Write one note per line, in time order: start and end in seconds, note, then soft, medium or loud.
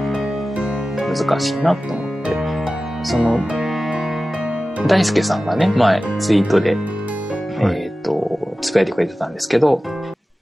0.00 0.41 C#2 medium
0.00 0.55 C#3 medium
0.00 0.98 G#3 medium
0.00 0.56 F4 soft
0.00 0.95 G#4 medium
0.00 0.12 D#5 medium
0.14 0.98 G#3 soft
0.14 1.40 C#4 medium
0.14 0.58 D#5 medium
0.56 0.91 C#2 medium
0.56 1.39 C#3 soft
0.56 1.82 F4 medium
0.56 0.95 C5 medium
0.97 2.01 C#3 medium
0.97 2.33 G#3 medium
0.97 1.81 G#3 soft
0.97 2.22 F4 medium
0.97 2.22 G#4 medium
0.97 1.89 C#5 medium
1.41 2.22 C#3 soft
1.41 2.33 C#4 soft
1.83 2.23 G#3 soft
1.83 2.33 F4 soft
2.25 2.92 D#2 medium
2.25 4.73 D#3 medium
2.25 4.75 D#3 medium
2.25 3.48 A#4 medium
2.25 2.64 D#5 medium
2.67 3.49 A#3 soft
2.67 3.92 D#4 medium
2.67 3.10 F#5 medium
3.08 3.43 D#2 medium
3.08 4.73 D#4 soft
3.08 4.33 F4 medium
3.08 3.48 F5 medium
3.49 4.53 D#3 medium
3.49 4.84 A#3 medium
3.49 4.34 A#3 soft
3.49 4.74 A#4 medium
3.49 4.30 D#5 medium
3.92 4.85 D#4 medium
3.92 4.74 F4 soft
4.33 4.76 A#3 soft
4.33 4.85 F4 soft
4.33 4.77 D#5 medium
4.76 5.45 G#2 medium
4.76 7.30 D#3 medium
4.76 5.17 G#3 medium
4.76 6.00 D#4 soft
4.76 6.00 G#4 soft
4.76 5.57 C5 medium
5.18 5.60 G#3 soft
5.18 6.43 C4 medium
5.60 5.95 G#2 medium
5.60 6.02 G#3 soft
5.60 6.86 G#4 medium
5.60 6.00 A#4 medium
6.02 7.06 G#2 medium
6.02 7.38 G#3 medium
6.02 6.45 G#3 soft
6.02 7.27 D#4 soft
6.02 7.27 G#4 medium
6.02 6.95 C5 medium
6.45 6.87 G#3 medium
6.45 7.38 C4 medium
6.87 7.29 G#3 soft
6.87 7.08 F#4 soft
7.08 7.38 G#4 soft
7.30 9.80 D#3 soft
7.30 8.57 F#4 soft
7.30 9.80 C#5 medium
8.58 9.80 C#4 soft
8.58 9.80 D#4 soft
8.58 9.81 F#4 soft
9.84 10.14 E3 soft
9.84 10.14 G4 soft
9.84 10.14 C5 medium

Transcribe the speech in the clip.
難しいなと思って。その、大輔さんがね、前ツイートで、はいえっ、と、つぶやいてくれてたんですけど、